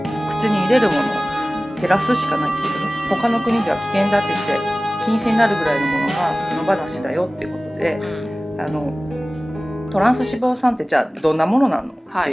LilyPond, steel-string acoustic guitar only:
\new Staff \with { instrumentName = "Steel-string acoustic guitar" } { \time 4/4 \key gis \minor \tempo 4 = 70 << { gis'8 cis'16 dis'8 cis'16 dis'16 gis'16 r8 cis'16 g'8 cis'8. | r8 b16 dis'8 b16 dis'16 b'8. b16 dis'8 b16 dis'16 b'16 | r8 dis'2 b4 gis'16 ais'16 | } \\ { dis16 gis8. gis4 dis16 g8. g8 e16 g16 | gis,16 gis8. gis4 gis,16 gis8. gis4 | gis,4 gis4 dis4 gis4 | } >> }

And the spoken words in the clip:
口に入れるものをうん。減らすしかないってことね、うん。他の国では危険だって言って禁止になるぐらいのものがうん。野放しだよっていうことで、うあのトランス脂肪酸ってじゃあどんなものなの、はい。